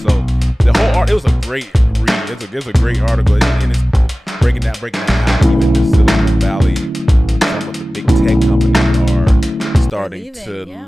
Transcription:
0.08 0.49 B1 loud
0.08 kick loud
0.08 closed hi-hat medium
0.28 closed hi-hat soft
0.42 closed hi-hat medium
0.60 1.13 A1 loud
0.60 kick medium
0.60 closed hi-hat soft
0.75 cross-stick medium
0.75 snare loud
0.75 closed hi-hat medium
0.94 closed hi-hat medium
1.07 closed hi-hat medium
1.27 1.38 B1 medium
1.27 kick medium
1.27 closed hi-hat medium
1.43 closed hi-hat medium
1.61 closed hi-hat medium
1.75 2.01 A1 medium
1.75 kick medium
1.75 closed hi-hat medium
1.95 closed hi-hat medium
2.08 cross-stick medium
2.08 snare loud
2.08 closed hi-hat medium
2.27 closed hi-hat medium
2.41 closed hi-hat medium
2.61 closed hi-hat medium
2.75 3.90 B1 loud
2.75 kick loud
2.75 closed hi-hat loud
2.95 closed hi-hat soft
3.08 closed hi-hat medium
3.27 kick medium
3.27 closed hi-hat soft
3.41 cross-stick medium
3.41 snare loud
3.41 closed hi-hat medium
3.61 closed hi-hat medium
3.74 closed hi-hat medium
3.93 4.05 A1 medium
3.93 kick medium
3.93 closed hi-hat medium
4.09 closed hi-hat medium
4.27 snare soft
4.27 closed hi-hat medium
4.42 4.68 B1 medium
4.42 kick loud
4.42 closed hi-hat medium
4.62 closed hi-hat medium
4.74 closed hi-hat medium
4.94 snare medium
4.94 closed hi-hat medium
5.07 5.35 A#1 medium
5.07 snare medium
5.07 closed hi-hat medium
5.27 snare medium
5.27 closed hi-hat medium
5.40 5.82 B1 loud
5.40 8.03 D3 medium
5.40 8.04 F#3 medium
5.40 8.04 A3 medium
5.40 8.05 C#4 medium
5.40 kick loud
5.40 closed hi-hat loud
5.44 8.05 E4 medium
5.62 closed hi-hat soft
5.75 closed hi-hat medium
5.93 6.46 A1 loud
5.93 kick loud
5.93 closed hi-hat soft
6.08 finger snap medium
6.08 cross-stick loud
6.08 snare loud
6.08 closed hi-hat medium
6.27 closed hi-hat medium
6.41 closed hi-hat medium
6.60 6.72 B1 loud
6.60 kick medium
6.60 closed hi-hat medium
6.76 closed hi-hat medium
6.95 closed hi-hat medium
7.08 7.35 A1 medium
7.08 kick loud
7.08 closed hi-hat medium
7.29 closed hi-hat medium
7.41 finger snap medium
7.41 cross-stick medium
7.41 snare loud
7.41 closed hi-hat medium
7.61 closed hi-hat medium
7.74 closed hi-hat medium
7.95 closed hi-hat medium
8.05 9.23 B1 loud
8.05 9.90 D3 medium
8.05 9.90 F#3 medium
8.05 9.90 A3 medium
8.05 9.90 C#4 medium
8.05 kick loud
8.09 9.90 E4 medium
8.09 closed hi-hat loud
8.28 closed hi-hat soft
8.41 closed hi-hat medium
8.61 closed hi-hat medium
8.75 finger snap medium
8.75 cross-stick loud
8.75 snare loud
8.75 closed hi-hat medium
8.94 closed hi-hat medium
9.08 closed hi-hat medium
9.27 9.39 A1 medium
9.27 kick medium
9.27 closed hi-hat medium
9.43 closed hi-hat medium
9.60 snare soft
9.60 closed hi-hat medium
9.75 9.90 B1 medium
9.75 kick loud
9.75 closed hi-hat medium

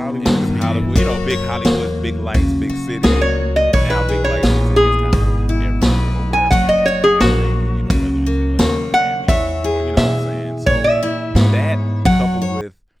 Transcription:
0.00 0.91 B2 medium
0.00 0.25 E3 medium
0.00 0.91 B3 medium
0.00 0.91 G#4 medium
0.00 0.91 B4 medium
0.25 0.93 G2 loud
0.25 0.60 D#3 medium
0.25 snare loud
0.25 open hi-hat soft
0.61 0.96 E3 medium
0.95 1.63 F#2 medium
0.95 3.69 F#3 medium
0.95 1.64 A#3 medium
0.95 2.68 F#4 medium
0.95 1.29 C#5 medium
0.95 kick loud
0.95 open hi-hat medium
1.30 3.69 C#5 medium
1.65 2.32 E2 loud
1.65 3.02 A#3 medium
1.65 snare loud
1.65 open hi-hat medium
2.34 2.67 D#2 medium
2.34 3.69 C#3 medium
2.34 kick loud
2.34 open hi-hat medium
2.69 3.03 F#4 medium
2.69 muted upright bass stroke soft
3.03 3.71 C#2 loud
3.03 3.69 A#3 medium
3.03 3.69 F#4 medium
3.03 3.20 G#4 medium
3.03 snare loud
3.03 open hi-hat medium
3.21 3.55 C#5 loud
3.56 3.73 D#5 loud
3.73 4.41 B1 medium
3.73 6.47 E3 medium
3.73 5.82 B4 medium
3.73 3.90 C#5 loud
3.73 kick loud
3.73 open hi-hat medium
3.90 4.24 B4 loud
4.09 6.47 G#4 medium
4.24 4.75 C#5 loud
4.43 5.10 A#1 loud
4.43 5.80 B3 medium
4.43 snare loud
4.43 open hi-hat medium
4.76 5.44 G#4 loud
5.13 5.80 G#1 loud
5.13 6.47 B2 medium
5.13 kick loud
5.13 open hi-hat medium
5.49 6.48 E4 medium
5.81 6.49 B1 loud
5.81 6.47 B3 medium
5.81 6.47 B4 medium
5.81 snare loud
5.81 open hi-hat medium
6.33 6.50 G#5 loud
6.51 7.18 F#1 medium
6.51 9.25 F#3 medium
6.51 8.59 C#5 medium
6.51 6.67 F#5 medium
6.51 kick loud
6.51 open hi-hat medium
6.69 6.85 D#5 loud
6.86 9.25 F#4 medium
6.86 7.02 C#5 medium
7.04 7.20 G#4 loud
7.20 7.87 A#1 loud
7.20 8.25 A#3 medium
7.20 8.55 F#4 loud
7.20 snare loud
7.20 open hi-hat medium
7.90 8.57 C#2 loud
7.90 9.24 C#3 medium
7.90 kick loud
7.90 open hi-hat medium
8.26 8.58 A#3 medium
8.59 8.91 D#2 loud
8.59 9.24 A#3 medium
8.59 9.30 C#5 medium
8.59 snare loud
8.59 open hi-hat medium
8.93 9.27 F#5 loud
8.93 muted upright bass stroke soft
9.28 9.95 E2 medium
9.28 12.01 E3 medium
9.28 11.36 C#5 medium
9.28 9.95 E5 loud
9.28 kick loud
9.28 open hi-hat medium
9.64 12.02 G#4 medium
9.97 10.64 B2 loud
9.97 10.64 E5 loud
9.97 snare loud
9.97 open hi-hat medium
10.66 11.34 A#2 medium
10.66 10.83 C#5 loud
10.66 kick loud
10.66 open hi-hat medium
10.84 12.02 E5 loud
11.03 12.02 E4 medium
11.35 12.03 G#2 loud
11.35 12.01 B3 medium
11.35 12.06 C#5 medium
11.35 snare loud
11.35 open hi-hat medium
12.05 12.61 F#2 medium
12.05 12.61 F#3 medium
12.05 12.40 C#5 medium
12.05 12.61 F#5 loud
12.05 kick loud
12.05 open hi-hat medium
12.42 12.61 C#5 medium

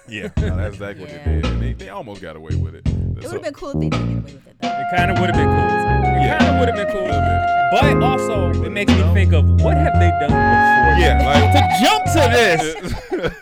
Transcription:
0.37 0.64 F1 medium
0.37 kick medium
0.37 closed hi-hat medium
0.73 closed hi-hat soft
1.08 closed hi-hat soft
1.26 1.39 D#2 medium
1.43 1.70 A#1 medium
1.43 cross-stick medium
1.43 closed hi-hat medium
1.79 closed hi-hat soft
2.15 closed hi-hat medium
2.49 2.63 F1 medium
2.49 closed hi-hat medium
2.85 3.12 F1 medium
2.85 kick medium
2.85 closed hi-hat medium
3.21 closed hi-hat soft
3.57 closed hi-hat soft
3.74 3.88 D#2 medium
3.92 4.19 A#1 medium
3.92 cross-stick medium
3.92 closed hi-hat medium
4.28 closed hi-hat soft
4.62 5.34 F5 medium
4.62 snare soft
4.98 5.12 F1 medium
4.98 mid tom medium
5.16 floor tom medium
5.32 5.61 F1 loud
5.32 7.78 F3 soft
5.32 7.77 G#3 soft
5.32 7.77 C4 soft
5.32 7.78 G#4 medium
5.32 6.04 G#5 medium
5.32 kick medium
5.32 closed hi-hat medium
5.69 closed hi-hat medium
5.87 6.28 C2 loud
6.03 6.38 F#5 medium
6.03 closed hi-hat soft
6.39 6.67 F2 medium
6.39 6.75 F5 medium
6.39 snare medium
6.39 closed hi-hat medium
6.74 7.11 D#5 medium
6.74 closed hi-hat soft
7.09 7.38 F1 medium
7.09 7.83 F5 medium
7.09 closed hi-hat medium
7.47 closed hi-hat medium
7.79 8.09 D#2 medium
7.79 10.24 G#3 medium
7.79 10.24 C4 soft
7.79 10.25 F4 soft
7.79 10.25 G#4 medium
7.79 8.52 C5 medium
7.79 kick loud
7.79 closed hi-hat medium
8.18 closed hi-hat medium
8.35 8.62 F1 medium
8.53 closed hi-hat medium
8.88 9.60 F2 medium
8.88 snare medium
8.88 closed hi-hat medium
9.23 closed hi-hat soft
9.58 9.85 D#2 medium
9.58 10.26 F5 medium
9.58 closed hi-hat medium
9.94 10.07 F2 medium
9.94 closed hi-hat medium
10.28 10.56 F#1 loud
10.28 12.56 A#3 medium
10.28 12.56 C#4 medium
10.28 12.56 F#4 medium
10.28 12.56 G#4 medium
10.28 10.96 G#5 loud
10.28 kick loud
10.28 closed hi-hat medium
10.65 closed hi-hat medium
10.82 11.22 C#2 loud
11.00 12.08 F#5 medium
11.00 closed hi-hat soft
11.34 11.61 F#2 medium
11.34 snare medium
11.34 closed hi-hat medium
11.70 snare soft
11.70 closed hi-hat soft
12.05 12.32 F#1 medium
12.05 12.56 F5 medium
12.05 closed hi-hat medium
12.40 closed hi-hat medium

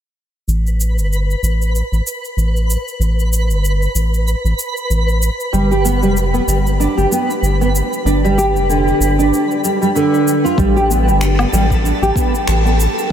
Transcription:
0.48 0.99 A1 medium
0.48 10.60 B4 medium
0.48 shaker soft
0.67 shaker soft
0.80 shaker medium
0.97 1.35 G1 medium
0.97 shaker soft
1.13 shaker soft
1.31 shaker soft
1.43 1.82 A1 medium
1.43 shaker medium
1.62 shaker soft
1.75 shaker soft
1.92 2.01 A1 medium
1.92 shaker soft
2.07 shaker medium
2.25 shaker soft
2.37 2.77 A1 medium
2.37 shaker soft
2.56 shaker soft
2.70 shaker medium
2.88 shaker soft
2.99 3.51 A1 medium
2.99 shaker soft
3.19 shaker soft
3.33 shaker medium
3.50 3.88 G1 medium
3.50 shaker soft
3.65 shaker soft
3.82 shaker soft
3.95 4.35 A1 medium
3.95 shaker medium
4.14 shaker soft
4.28 shaker soft
4.44 4.53 A1 medium
4.44 shaker soft
4.59 shaker medium
4.77 shaker soft
4.90 5.29 A1 medium
4.90 shaker soft
5.09 shaker soft
5.22 shaker medium
5.40 shaker soft
5.53 6.04 G1 medium
5.53 5.69 G3 medium
5.53 shaker soft
5.71 5.83 G4 medium
5.71 shaker soft
5.85 6.02 B3 medium
5.85 shaker medium
6.03 6.40 F1 loud
6.03 6.16 G3 medium
6.03 shaker soft
6.17 shaker soft
6.34 6.42 B3 medium
6.34 shaker soft
6.47 6.87 G1 medium
6.47 6.58 G3 medium
6.47 shaker medium
6.67 shaker soft
6.80 6.96 D4 medium
6.80 shaker soft
6.97 7.06 G1 medium
6.97 7.10 G4 medium
6.97 shaker soft
7.11 7.28 B3 medium
7.11 shaker medium
7.30 shaker soft
7.42 7.82 G1 medium
7.42 shaker soft
7.61 7.69 B3 medium
7.61 shaker soft
7.75 shaker medium
7.93 shaker soft
8.05 8.56 G1 medium
8.05 8.22 D4 medium
8.05 shaker soft
8.25 8.37 G3 medium
8.25 shaker soft
8.38 8.68 G4 medium
8.38 shaker medium
8.55 8.93 F1 loud
8.55 shaker soft
8.69 9.17 D3 medium
8.69 shaker soft
8.88 shaker soft
9.00 9.32 G1 medium
9.00 shaker medium
9.19 9.62 D4 medium
9.19 shaker soft
9.34 shaker soft
9.51 shaker soft
9.64 9.80 G3 medium
9.64 shaker medium
9.82 9.89 G3 medium
9.82 shaker soft
9.95 10.43 D3 medium
9.95 shaker soft
10.14 shaker soft
10.28 shaker medium
10.45 10.57 F4 medium
10.45 shaker soft
10.58 11.10 A1 medium
10.58 10.75 G3 medium
10.58 13.12 A4 medium
10.58 kick loud
10.58 shaker soft
10.76 10.89 G4 medium
10.76 shaker soft
10.90 11.07 B3 medium
10.90 shaker medium
11.08 11.46 G1 loud
11.08 11.21 G3 medium
11.08 shaker soft
11.21 finger snap loud
11.21 shaker soft
11.39 11.47 B3 medium
11.39 low woodblock medium
11.39 shaker soft
11.53 11.92 A1 medium
11.53 11.63 G3 medium
11.53 shaker medium
11.70 kick medium
11.70 shaker soft
11.84 12.00 D4 medium
11.84 shaker soft
12.02 12.11 A1 medium
12.02 12.15 G4 medium
12.02 shaker soft
12.16 12.33 B3 medium
12.16 kick loud
12.16 shaker medium
12.35 shaker soft
12.48 12.87 A1 medium
12.48 finger snap loud
12.48 shaker soft
12.65 12.73 B3 medium
12.65 shaker soft
12.80 shaker medium
12.99 shaker soft

